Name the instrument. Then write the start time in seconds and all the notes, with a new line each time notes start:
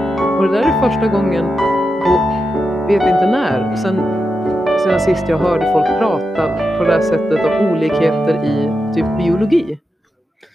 grand piano
Already playing: D2 G3 C#4 A4 E5 F#5
0.18 G3 C#4 A4 C#6
0.63 D2 A5
1.12 G3 C#4 A4
1.58 G3 C#4 A4 B5
2.01 B5
2.05 D2 A5
2.54 F#3 D4 A4
3.00 F#3 D4 A4 F#5
3.50 A2
3.97 F#3 D4 A4
4.45 F#3 D4 A4
4.67 D5
4.90 G1 E5
5.39 G3 D4 B4
5.61 F#5
5.86 G3 D4 B4 G5
6.35 A1 E5
6.59 D5
6.85 G3 A3 A4 C#5
7.36 G3 A3 A4 E5
7.46 D5
7.51 E5
7.89 D3 A3 A4 D5
8.47 A2
9.00 D2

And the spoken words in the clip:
Och det där är första gången på, vet inte när, sen, sen sist jag hörde folk prata på det här sättet om olikheter i typ biologi.